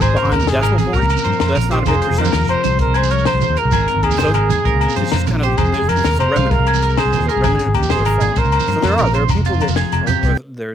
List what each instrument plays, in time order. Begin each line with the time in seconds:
Already playing: steel-string acoustic guitar G#3
0.01 fingered electric bass G#1, steel-string acoustic guitar G#2 D#4, clean electric guitar G#4, muted trumpet C5, kick, closed hi-hat, high conga, low agogo, shekere
0.16 steel-string acoustic guitar C4, clean electric guitar A#4, closed hi-hat
0.24 fingered electric bass G#1, low conga, shekere
0.32 fingered electric bass D#2, steel-string acoustic guitar D#3, muted trumpet A#4, kick, closed hi-hat, low conga, low agogo, shekere
0.40 high conga, low conga, shekere
0.47 fingered electric bass F1, steel-string acoustic guitar D#4, muted trumpet G#4, snare, closed hi-hat, shekere
0.55 fingered electric bass G#1
0.62 steel-string acoustic guitar G#2, clean electric guitar A#4, closed hi-hat, low conga, low agogo, shekere
0.78 fingered electric bass A1, steel-string acoustic guitar C4, clean electric guitar G#4, muted trumpet G#4, closed hi-hat, high conga, shekere
0.93 fingered electric bass A#1, steel-string acoustic guitar A#2 F3 C4, clean electric guitar A#4, muted trumpet A#4, kick, closed hi-hat, shekere
0.97 steel-string acoustic guitar C#4, muted steel-string acoustic guitar stroke
1.02 fingered electric bass C#2, low conga, shekere
1.09 steel-string acoustic guitar C4, closed hi-hat, low agogo, shekere
1.17 high conga, shekere
1.24 fingered electric bass G2, steel-string acoustic guitar F3, clean electric guitar C5, closed hi-hat
1.33 shekere
1.40 fingered electric bass F2, steel-string acoustic guitar C#4, snare, closed hi-hat, high conga, low agogo
1.48 shekere
1.55 fingered electric bass A#1, steel-string acoustic guitar F2, clean electric guitar A#4, closed hi-hat, low conga, shekere
1.71 steel-string acoustic guitar F4, muted trumpet G4, clean electric guitar C5, closed hi-hat, low conga, shekere
1.86 fingered electric bass F1, steel-string acoustic guitar F2 C4, muted trumpet G#4, clean electric guitar C5, kick, closed hi-hat, high conga, low agogo, shekere
1.94 shekere
2.02 steel-string acoustic guitar G#3, clean electric guitar C5, closed hi-hat
2.10 fingered electric bass F1, low conga
2.17 fingered electric bass F2, steel-string acoustic guitar F3, muted trumpet A#4, closed hi-hat, low agogo
2.25 high conga, shekere
2.32 fingered electric bass D#2, steel-string acoustic guitar C4, clean electric guitar A#4, snare, closed hi-hat, shekere
2.40 fingered electric bass F1, shekere
2.48 steel-string acoustic guitar C3, muted trumpet C5, closed hi-hat, low conga, low agogo
2.64 fingered electric bass C2, steel-string acoustic guitar G#4, clean electric guitar C5, closed hi-hat, high conga, shekere
2.79 steel-string acoustic guitar F2 C4, muted trumpet A#4, kick, closed hi-hat
2.87 fingered electric bass C2, low conga
2.94 steel-string acoustic guitar G#3, clean electric guitar G#4, muted trumpet C5, closed hi-hat, low agogo
3.03 high conga, shekere
3.11 steel-string acoustic guitar F3, clean electric guitar A#4, muted trumpet C#5, closed hi-hat
3.18 shekere
3.25 clean electric guitar C5, muted trumpet C5, snare, closed hi-hat, low conga, low agogo
3.33 fingered electric bass C2
3.41 steel-string acoustic guitar F2, clean electric guitar C5, closed hi-hat, high conga, shekere
3.49 fingered electric bass D#2
3.56 steel-string acoustic guitar G2, clean electric guitar A#4, muted trumpet A#4, closed hi-hat, shekere
3.65 fingered electric bass C2, low conga
3.72 fingered electric bass G#1, steel-string acoustic guitar G#2 D#4, clean electric guitar G#4, kick, closed hi-hat, high conga, low agogo, shekere
3.80 shekere
3.88 steel-string acoustic guitar C4, clean electric guitar A#4, closed hi-hat
3.96 fingered electric bass G#1, low conga
4.03 fingered electric bass D#2, steel-string acoustic guitar D#3, muted trumpet G#4, kick, closed hi-hat, low agogo
4.11 high conga, shekere
4.18 fingered electric bass F1, steel-string acoustic guitar F2, muted trumpet G#4, clean electric guitar C5, snare, closed hi-hat, low conga, shekere
4.27 fingered electric bass G#1, shekere
4.34 steel-string acoustic guitar G2, clean electric guitar A#4, closed hi-hat, low conga, low agogo
4.49 fingered electric bass F2, steel-string acoustic guitar G#2, clean electric guitar G#4, closed hi-hat, high conga, shekere
4.65 fingered electric bass A#1, steel-string acoustic guitar A#2 C#4 F4, clean electric guitar A#4, muted steel-string acoustic guitar stroke, kick, closed hi-hat
4.73 fingered electric bass C#2, low conga
4.81 steel-string acoustic guitar C4, closed hi-hat, low agogo
4.89 shekere
4.96 fingered electric bass G2, steel-string acoustic guitar F3, clean electric guitar C5, closed hi-hat
5.04 shekere
5.12 fingered electric bass F2, steel-string acoustic guitar A#2, snare, closed hi-hat, low conga, low agogo
5.27 fingered electric bass A#1, steel-string acoustic guitar G#2, muted clean electric guitar stroke, closed hi-hat, high conga, shekere
5.42 steel-string acoustic guitar G2, muted trumpet G4, clean electric guitar C5, closed hi-hat, shekere
5.51 low conga
5.58 fingered electric bass F1, steel-string acoustic guitar F2 C4, muted trumpet G#4, clean electric guitar C5, kick, closed hi-hat, high conga, low agogo, shekere
5.65 shekere
5.74 steel-string acoustic guitar G#3, clean electric guitar G#4, closed hi-hat
5.82 fingered electric bass F1, low conga
5.89 fingered electric bass F2, muted trumpet A#4, muted steel-string acoustic guitar stroke, closed hi-hat, low agogo
5.96 high conga, shekere
6.04 fingered electric bass D#2, steel-string acoustic guitar C4, clean electric guitar A#4, snare, closed hi-hat, shekere
6.12 fingered electric bass F1, shekere
6.19 steel-string acoustic guitar C3, muted trumpet C5, closed hi-hat, low conga, low agogo
6.36 fingered electric bass C2, steel-string acoustic guitar G#4, clean electric guitar F5, closed hi-hat, high conga, shekere
6.51 steel-string acoustic guitar F2 C4, muted trumpet A#4, kick, closed hi-hat
6.59 fingered electric bass C2, low conga
6.67 steel-string acoustic guitar G#3, clean electric guitar G#4, closed hi-hat, low agogo
6.74 high conga, shekere
6.82 clean electric guitar A#4, closed hi-hat
6.90 shekere
6.97 steel-string acoustic guitar C4, muted trumpet G#4, clean electric guitar C5, snare, closed hi-hat, low conga, low agogo
7.05 fingered electric bass C2
7.13 steel-string acoustic guitar C3, clean electric guitar C5, closed hi-hat, high conga, shekere
7.20 fingered electric bass D#2
7.28 steel-string acoustic guitar C4, muted trumpet G#4, clean electric guitar A#4, closed hi-hat, shekere
7.36 fingered electric bass C2, low conga
7.43 fingered electric bass G#1, steel-string acoustic guitar G#2, clean electric guitar G#4, kick, closed hi-hat, high conga, low agogo, shekere
7.59 steel-string acoustic guitar C4, closed hi-hat
7.66 fingered electric bass G#1, low conga
7.74 fingered electric bass D#2, steel-string acoustic guitar D#3, muted trumpet G4, kick, closed hi-hat, low agogo
7.83 high conga, shekere
7.90 fingered electric bass F1, steel-string acoustic guitar F2, muted trumpet G#4, clean electric guitar C5, snare, closed hi-hat
7.98 fingered electric bass G#1, shekere
8.05 steel-string acoustic guitar G2, clean electric guitar A#4, closed hi-hat, low conga, low agogo, shekere
8.21 fingered electric bass G#1, steel-string acoustic guitar G#2, clean electric guitar G#4, closed hi-hat, high conga, shekere
8.36 fingered electric bass A#1, steel-string acoustic guitar A#2 C#4, muted trumpet A#4, clean electric guitar C5, kick, closed hi-hat, low conga, shekere
8.44 fingered electric bass C#2, low conga, shekere
8.51 steel-string acoustic guitar C4, closed hi-hat, low agogo, shekere
8.60 high conga, shekere
8.67 fingered electric bass G2, steel-string acoustic guitar F3, clean electric guitar C5, closed hi-hat, shekere
8.82 fingered electric bass F2, steel-string acoustic guitar A#2, snare, closed hi-hat, low conga, low agogo, shekere
8.91 low conga, shekere
8.98 fingered electric bass A#1, steel-string acoustic guitar G#2, clean electric guitar A#4, closed hi-hat, high conga, low conga, shekere
9.07 shekere
9.14 steel-string acoustic guitar G2, clean electric guitar C5, closed hi-hat, low conga, shekere
9.23 low conga
9.29 fingered electric bass F1, steel-string acoustic guitar F2, muted steel-string acoustic guitar stroke, kick, closed hi-hat, high conga, low agogo, shekere
9.36 low conga, shekere
9.45 steel-string acoustic guitar C4, clean electric guitar F4, closed hi-hat
9.53 fingered electric bass F1, shekere
9.60 steel-string acoustic guitar F3, closed hi-hat, low conga, low agogo
9.68 fingered electric bass F1, high conga, shekere
9.76 steel-string acoustic guitar C4, clean electric guitar G#4, snare, closed hi-hat, low conga
9.86 low conga
9.91 fingered electric bass F1, steel-string acoustic guitar C3 F4, closed hi-hat, low agogo
10.07 fingered electric bass F2, clean electric guitar G4, closed hi-hat, high conga, low conga, shekere
10.23 fingered electric bass C2, steel-string acoustic guitar F2 G#3, kick, closed hi-hat, shekere
10.31 low conga